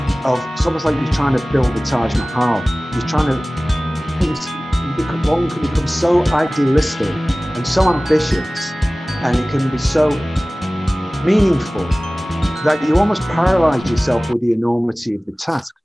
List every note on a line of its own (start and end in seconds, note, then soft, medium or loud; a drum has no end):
0.00 0.16 C#2 medium
0.00 0.85 C#4 medium
0.07 0.58 D#3 medium
0.07 0.59 A#3 medium
0.07 0.60 D#4 medium
0.07 0.60 F#4 medium
0.07 0.35 A#5 medium
0.07 kick loud
0.07 snare loud
0.07 closed hi-hat medium
0.22 closed hi-hat soft
0.33 1.64 F#4 medium
0.33 0.60 C#6 medium
0.33 closed hi-hat medium
0.59 0.71 D#2 loud
0.59 1.10 D#3 loud
0.59 0.85 A#3 loud
0.59 1.12 A#3 medium
0.59 0.86 D#4 loud
0.59 0.84 F#4 loud
0.59 1.13 D#6 loud
0.59 kick loud
0.59 closed hi-hat medium
0.85 0.96 A#1 medium
0.85 1.11 A#3 medium
0.85 1.63 C#4 medium
0.85 1.12 D#4 medium
0.85 1.12 F#4 medium
0.85 closed hi-hat medium
0.98 1.09 D#3 medium
1.12 1.33 A#1 medium
1.12 1.63 D#3 loud
1.12 1.38 A#3 medium
1.12 1.37 A#3 medium
1.12 1.37 D#4 loud
1.12 1.36 F#4 loud
1.12 1.60 C#6 medium
1.12 kick loud
1.12 snare loud
1.12 closed hi-hat medium
1.37 1.88 A#3 medium
1.37 1.89 A#3 medium
1.37 1.89 D#4 medium
1.37 1.88 F#4 medium
1.37 closed hi-hat medium
1.50 1.92 C#2 medium
1.63 2.67 C#4 medium
1.63 kick loud
1.63 closed hi-hat loud
1.76 closed hi-hat soft
1.89 2.14 A#3 medium
1.89 2.15 D#4 medium
1.89 2.15 F#4 medium
1.89 closed hi-hat medium
2.02 2.23 C#2 medium
2.14 2.65 D#3 medium
2.14 2.67 A#3 medium
2.14 2.65 A#3 medium
2.14 2.68 D#4 medium
2.14 2.66 F#4 medium
2.14 2.69 F#6 loud
2.14 kick loud
2.14 snare loud
2.14 closed hi-hat medium
2.28 closed hi-hat soft
2.41 2.67 F#4 medium
2.41 closed hi-hat medium
2.55 snare soft
2.66 2.77 E2 loud
2.66 3.17 E2 medium
2.66 3.17 B2 loud
2.66 2.94 E3 loud
2.66 2.93 G#3 medium
2.66 2.92 B3 loud
2.66 2.92 G#4 loud
2.66 3.20 E6 loud
2.66 kick loud
2.66 closed hi-hat loud
2.92 3.02 B1 medium
2.92 3.17 E3 medium
2.92 3.18 G#3 medium
2.92 3.18 B3 medium
2.92 3.18 G#4 medium
2.92 closed hi-hat medium
3.05 3.15 E3 medium
3.17 3.39 B1 medium
3.17 4.72 E2 loud
3.17 3.69 B2 medium
3.17 3.44 E3 medium
3.17 3.43 G#3 medium
3.17 4.21 B3 medium
3.17 3.43 B3 medium
3.17 3.42 G#4 loud
3.17 3.69 D#6 medium
3.17 kick loud
3.17 snare loud
3.17 closed hi-hat medium
3.31 closed hi-hat soft
3.43 3.96 E3 medium
3.43 3.96 G#3 medium
3.43 3.95 B3 medium
3.43 3.95 G#4 medium
3.43 closed hi-hat medium
3.57 3.98 D#2 medium
3.57 closed hi-hat soft
3.69 4.98 D#4 medium
3.69 4.23 D#6 loud
3.69 kick loud
3.69 closed hi-hat medium
3.95 4.20 E3 medium
3.95 4.21 G#3 medium
3.95 4.22 B3 medium
3.95 4.22 G#4 medium
3.95 closed hi-hat medium
4.08 4.29 D#2 medium
4.08 closed hi-hat soft
4.21 4.73 E3 medium
4.21 4.73 G#3 medium
4.21 4.98 B3 medium
4.21 4.73 B3 medium
4.21 4.74 G#4 medium
4.21 4.45 B5 medium
4.21 kick loud
4.21 snare loud
4.21 closed hi-hat medium
4.35 closed hi-hat soft
4.46 6.51 G#4 medium
4.46 4.73 D#6 medium
4.46 closed hi-hat medium
4.73 5.23 E2 medium
4.73 4.83 E2 loud
4.73 5.23 B2 medium
4.73 5.00 E3 loud
4.73 4.99 G#3 loud
4.73 4.98 B3 loud
4.73 4.98 G#4 loud
4.73 5.25 E6 loud
4.73 kick loud
4.73 closed hi-hat medium
4.98 5.08 B1 medium
4.98 5.24 E3 medium
4.98 5.24 G#3 medium
4.98 5.24 B3 medium
4.98 5.25 G#4 medium
4.98 closed hi-hat medium
5.11 5.21 E3 medium
5.23 5.44 B1 medium
5.23 8.73 E2 medium
5.23 5.75 B2 loud
5.23 5.50 E3 medium
5.23 5.50 G#3 loud
5.23 6.26 B3 medium
5.23 5.49 B3 loud
5.23 5.49 G#4 loud
5.23 5.71 D#6 medium
5.23 kick loud
5.23 snare loud
5.23 closed hi-hat medium
5.49 6.02 E3 medium
5.49 6.02 G#3 medium
5.49 6.01 B3 medium
5.49 6.01 G#4 medium
5.49 closed hi-hat medium
5.62 6.04 D#2 medium
5.62 snare medium
5.75 6.78 D#4 medium
5.75 kick loud
5.75 closed hi-hat loud
5.88 closed hi-hat soft
6.00 6.26 E3 medium
6.00 6.27 G#3 medium
6.00 6.27 B3 medium
6.00 6.28 G#4 medium
6.00 closed hi-hat medium
6.14 6.34 D#2 medium
6.26 6.77 E3 medium
6.26 6.77 G#3 medium
6.26 7.03 B3 medium
6.26 6.78 B3 medium
6.26 6.79 G#4 medium
6.26 6.80 E6 loud
6.26 kick loud
6.26 snare loud
6.26 closed hi-hat loud
6.39 closed hi-hat soft
6.51 8.57 G#4 medium
6.51 closed hi-hat medium
6.66 snare soft
6.77 6.88 E2 medium
6.77 7.55 E3 medium
6.77 7.28 E3 medium
6.77 7.05 G#3 medium
6.77 7.03 C#4 medium
6.77 7.02 G#4 loud
6.77 7.31 G#6 loud
6.77 kick loud
6.77 crash medium
7.03 7.13 G#1 medium
7.03 7.28 G#3 medium
7.03 7.28 B3 medium
7.03 7.29 C#4 medium
7.03 7.29 G#4 medium
7.03 closed hi-hat medium
7.15 7.26 E3 medium
7.28 7.49 G#1 medium
7.28 8.30 E3 medium
7.28 7.55 G#3 medium
7.28 8.30 B3 medium
7.28 7.54 C#4 loud
7.28 7.53 G#4 medium
7.28 7.82 E6 medium
7.28 kick loud
7.28 snare loud
7.28 closed hi-hat loud
7.42 closed hi-hat soft
7.54 8.04 E3 medium
7.54 8.06 G#3 medium
7.54 8.06 C#4 medium
7.54 8.04 G#4 medium
7.54 closed hi-hat medium
7.67 8.08 B1 medium
7.67 closed hi-hat soft
7.80 9.11 C#4 medium
7.80 8.07 F#6 medium
7.80 kick loud
7.80 closed hi-hat medium
8.05 8.82 E3 medium
8.05 8.30 G#3 medium
8.05 8.32 C#4 medium
8.05 8.32 G#4 medium
8.05 8.30 G#6 loud
8.05 closed hi-hat medium
8.19 8.39 B1 medium
8.19 closed hi-hat soft
8.31 8.81 E3 medium
8.31 8.81 G#3 medium
8.31 9.07 B3 medium
8.31 8.82 C#4 medium
8.31 8.82 G#4 medium
8.31 8.58 A#6 loud
8.31 kick loud
8.31 snare loud
8.31 closed hi-hat medium
8.44 closed hi-hat soft
8.57 9.86 G#4 medium
8.57 9.07 G#6 loud
8.57 closed hi-hat medium
8.81 8.93 E2 loud
8.81 9.32 E3 medium
8.81 9.59 E3 medium
8.81 9.08 G#3 medium
8.81 9.07 C#4 loud
8.81 9.06 G#4 loud
8.81 kick loud
8.81 closed hi-hat medium
9.07 9.19 G#1 medium
9.07 9.32 G#3 medium
9.07 9.32 B3 medium
9.07 9.33 C#4 medium
9.07 9.33 G#4 medium
9.07 9.35 G#6 loud
9.07 closed hi-hat medium
9.21 9.32 E3 loud
9.32 9.55 G#1 medium
9.32 10.34 E3 medium
9.32 9.59 G#3 medium
9.32 10.36 B3 medium
9.32 9.59 C#4 loud
9.32 9.57 G#4 loud
9.32 10.34 E6 medium
9.32 kick loud
9.32 snare loud
9.32 closed hi-hat medium
9.59 10.10 E3 medium
9.59 10.10 G#3 medium
9.59 10.09 C#4 medium
9.59 10.08 G#4 medium
9.59 closed hi-hat medium
9.73 10.23 B1 medium
9.84 10.62 C#4 medium
9.84 kick loud
9.84 closed hi-hat medium
9.98 closed hi-hat soft
10.10 10.62 E3 medium
10.10 10.35 G#3 medium
10.10 10.35 C#4 medium
10.10 10.36 G#4 medium
10.10 closed hi-hat medium
10.23 10.44 E2 medium
10.35 10.62 E3 medium
10.35 10.61 G#3 medium
10.35 10.63 B3 medium
10.35 10.61 C#4 medium
10.35 10.61 G#4 medium
10.35 10.84 E6 loud
10.35 kick loud
10.35 snare loud
10.35 closed hi-hat loud
10.49 closed hi-hat soft
10.61 11.04 F#2 loud
10.61 10.86 F#2 medium
10.61 10.86 C#3 medium
10.61 10.87 E3 medium
10.61 10.87 A#3 medium
10.61 10.87 C#4 medium
10.61 10.87 F#4 medium
10.61 closed hi-hat medium
10.87 11.37 F#2 medium
10.87 11.37 C#3 medium
10.87 11.15 E3 loud
10.87 11.64 E3 medium
10.87 11.13 A#3 medium
10.87 11.12 C#4 loud
10.87 11.11 F#4 loud
10.87 11.36 D#6 medium
10.87 kick loud
10.87 closed hi-hat loud
11.13 11.24 C#2 medium
11.13 11.39 E3 medium
11.13 11.38 A#3 medium
11.13 11.39 C#4 medium
11.13 11.39 F#4 medium
11.13 closed hi-hat medium
11.26 11.37 F#3 loud
11.38 11.60 C#2 medium
11.38 11.91 F#2 medium
11.38 11.91 C#3 loud
11.38 11.67 E3 loud
11.38 12.42 A#3 medium
11.38 11.65 A#3 loud
11.38 11.64 C#4 medium
11.38 11.64 F#4 loud
11.38 11.87 C#6 medium
11.38 kick loud
11.38 snare loud
11.38 closed hi-hat medium
11.53 closed hi-hat soft
11.65 12.15 E3 medium
11.65 12.17 E3 medium
11.65 12.17 A#3 medium
11.65 12.16 C#4 medium
11.65 12.16 F#4 medium
11.65 closed hi-hat medium
11.78 12.20 E2 medium
11.78 closed hi-hat soft
11.91 12.94 C#4 medium
11.91 12.03 A#5 medium
11.91 kick loud
11.91 closed hi-hat loud
12.03 12.44 C#6 medium
12.16 12.94 E3 medium
12.16 12.41 E3 medium
12.16 12.42 A#3 medium
12.16 12.43 C#4 medium
12.16 12.43 F#4 medium
12.16 closed hi-hat medium
12.29 12.50 E2 medium
12.29 closed hi-hat soft
12.42 12.93 E3 medium
12.42 12.93 A#3 medium
12.42 12.95 A#3 medium
12.42 12.94 C#4 medium
12.42 12.94 F#4 medium
12.42 12.56 E6 loud
12.42 kick loud
12.42 snare loud
12.42 closed hi-hat medium
12.56 12.96 F#6 medium
12.56 closed hi-hat soft
12.68 12.94 F#4 medium
12.68 closed hi-hat medium
12.83 snare soft
12.94 13.44 E2 loud
12.94 13.05 E2 loud
12.94 13.45 B2 medium
12.94 13.21 E3 loud
12.94 13.20 G#3 medium
12.94 13.20 B3 loud
12.94 13.19 G#4 loud
12.94 14.33 E6 medium
12.94 kick loud
12.94 closed hi-hat medium
13.20 13.31 B1 medium
13.20 13.45 E3 medium
13.20 13.45 G#3 medium
13.20 13.44 B3 medium
13.20 13.45 B3 medium
13.20 13.46 G#4 medium
13.20 closed hi-hat medium
13.33 13.43 E3 medium
13.45 13.67 B1 medium
13.45 13.97 E2 medium
13.45 13.98 B2 medium
13.45 13.73 E3 medium
13.45 13.72 G#3 loud
13.45 14.33 B3 medium
13.45 13.72 B3 medium
13.45 13.70 G#4 medium
13.45 kick loud
13.45 snare loud
13.45 closed hi-hat medium
13.72 14.24 E3 medium
13.72 14.24 G#3 medium
13.72 14.23 B3 medium
13.72 14.23 G#4 medium
13.72 closed hi-hat medium
13.85 14.27 D#2 medium
13.85 snare medium
13.98 14.33 D#4 medium
13.98 kick loud
13.98 closed hi-hat loud
14.11 closed hi-hat soft
14.23 14.33 E3 medium
14.23 14.33 G#3 medium
14.23 14.33 B3 medium
14.23 14.33 G#4 medium
14.23 closed hi-hat medium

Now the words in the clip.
of it's almost like you're trying to build the Taj Mahal. You're trying to your, you become one can become so idealistic and so ambitious, and it can be so meaningful that you almost paralyze yourself with the enormity of the task.